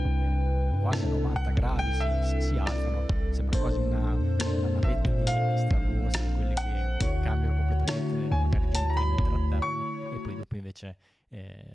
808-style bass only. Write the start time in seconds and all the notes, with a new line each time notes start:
0.05 C2
0.70 G2
1.03 C2
1.35 C2
1.57 C2
3.09 C2
3.53 A#1
4.18 F2
4.83 A#1
5.05 A#2
5.71 A#1
7.01 D2
8.31 D2
8.53 D2
9.18 D2